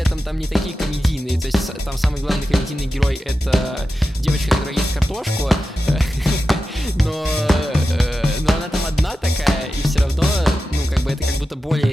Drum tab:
HH |xx-xxxxxxxxxxxxx|xx-xxxxxxxxxxxxx|xxoxxxoxxxoxxxox|xxoxxxoxxxoxxxox|
CP |----------------|----------------|----x-------x---|----x-------x---|
SD |----o-o-----o---|--o-o-------o---|----o-o-----o---|--o-o-------o---|
T1 |----------------|----------------|--o------------o|--o-----------o-|
T2 |----------------|----------------|----------------|----------------|
BD |o---o---o---o---|o---o---o---o---|o---o---o---o---|o---o---o---o---|

HH |xxoxxxoxxxoxxxox|xxoxxxoxxxox----|
CP |----x-------x---|----x-----------|
SD |----o-o-----o---|--o-o-----------|
T1 |--o------------o|--o------o----o-|
T2 |----------------|---------------o|
BD |o---o---o---o---|o---o---o-------|